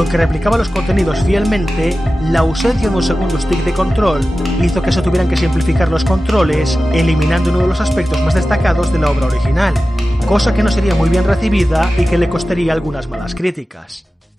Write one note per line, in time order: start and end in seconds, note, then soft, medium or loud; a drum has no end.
0.00 4.89 F1 medium
0.00 0.96 F3 medium
0.00 4.90 F3 medium
0.00 8.60 C4 medium
0.00 0.98 D#4 medium
0.00 1.00 G4 medium
0.00 0.98 G#4 medium
0.00 2.06 G#4 medium
0.00 9.59 G5 medium
0.06 closed hi-hat medium
0.21 kick loud
0.21 low woodblock medium
0.52 kick medium
0.52 closed hi-hat medium
0.68 closed hi-hat soft
0.76 finger snap loud
0.90 kick loud
0.90 low woodblock medium
0.96 1.15 F3 medium
0.96 1.19 D#4 medium
0.96 1.20 G4 loud
0.96 closed hi-hat medium
1.13 2.79 F3 medium
1.13 low woodblock medium
1.21 2.81 D#4 medium
1.21 kick loud
1.25 2.83 G#4 medium
1.37 low woodblock soft
1.45 closed hi-hat medium
1.68 finger snap loud
1.83 closed hi-hat soft
1.90 5.55 A#4 medium
1.90 closed hi-hat medium
2.06 kick loud
2.06 low woodblock medium
2.37 kick loud
2.37 closed hi-hat medium
2.37 low woodblock medium
2.60 finger snap loud
2.75 kick medium
2.81 3.00 F3 medium
2.81 3.04 D#4 medium
2.81 3.05 G4 medium
2.81 closed hi-hat medium
3.02 4.30 F3 medium
3.02 4.33 D#4 medium
3.10 4.35 G#4 medium
3.22 low woodblock soft
3.30 closed hi-hat medium
3.53 finger snap loud
3.68 closed hi-hat soft
3.76 closed hi-hat medium
3.90 kick loud
3.90 low woodblock medium
4.21 kick medium
4.21 closed hi-hat medium
4.32 4.86 F3 medium
4.36 4.88 D#4 medium
4.36 closed hi-hat soft
4.40 4.90 G#4 medium
4.45 finger snap loud
4.59 kick loud
4.59 low woodblock medium
4.69 closed hi-hat medium
4.84 6.48 C3 medium
4.84 low woodblock medium
4.90 8.58 C2 medium
4.90 6.50 A#3 medium
4.90 kick loud
4.94 6.52 D#5 medium
5.07 low woodblock soft
5.15 closed hi-hat medium
5.37 10.11 D#5 loud
5.37 finger snap loud
5.50 13.38 C6 medium
5.50 closed hi-hat soft
5.61 closed hi-hat medium
5.75 kick loud
5.75 low woodblock medium
6.06 kick loud
6.06 closed hi-hat medium
6.06 low woodblock medium
6.29 finger snap loud
6.44 kick medium
6.51 6.70 C3 medium
6.51 6.73 A#3 medium
6.51 closed hi-hat medium
6.55 6.75 C5 medium
6.72 8.33 C3 medium
6.76 8.35 A#3 medium
6.80 8.37 D#5 medium
6.91 low woodblock soft
6.99 closed hi-hat medium
7.22 finger snap loud
7.37 closed hi-hat soft
7.45 closed hi-hat medium
7.60 kick loud
7.60 low woodblock medium
7.91 kick medium
7.91 closed hi-hat medium
8.06 closed hi-hat soft
8.14 finger snap loud
8.29 kick loud
8.29 low woodblock medium
8.35 8.57 C3 medium
8.35 8.58 A#3 medium
8.35 closed hi-hat medium
8.39 8.59 C5 medium
8.52 low woodblock medium
8.56 12.28 A#1 medium
8.56 10.18 A#2 medium
8.56 10.20 G#3 medium
8.56 kick loud
8.62 12.94 A#3 medium
8.62 10.22 C#5 medium
8.75 low woodblock soft
8.83 13.38 F4 medium
8.83 closed hi-hat medium
9.06 finger snap loud
9.22 closed hi-hat soft
9.30 closed hi-hat medium
9.45 kick loud
9.45 low woodblock medium
9.49 12.30 C#5 medium
9.76 kick loud
9.76 closed hi-hat medium
9.76 low woodblock medium
9.99 finger snap loud
10.14 kick medium
10.20 10.39 A#2 medium
10.20 10.43 G#3 medium
10.20 10.44 C5 loud
10.20 closed hi-hat medium
10.41 12.02 A#2 medium
10.41 12.04 G#3 medium
10.48 12.06 C#5 medium
10.60 low woodblock soft
10.68 closed hi-hat medium
10.91 finger snap loud
11.06 closed hi-hat soft
11.14 closed hi-hat medium
11.29 kick loud
11.29 low woodblock medium
11.60 kick medium
11.60 closed hi-hat medium
11.75 closed hi-hat soft
11.83 finger snap loud
11.98 kick loud
11.98 closed hi-hat soft
11.98 low woodblock medium
12.04 12.26 A#2 medium
12.04 12.27 G#3 medium
12.04 12.28 C5 medium
12.04 closed hi-hat medium
12.22 low woodblock medium
12.26 13.38 F1 medium
12.26 13.38 F3 medium
12.26 13.38 D#4 medium
12.26 13.38 F5 medium
12.33 13.38 G#4 medium
12.47 13.38 G5 medium
12.58 13.38 C4 medium
13.14 low woodblock soft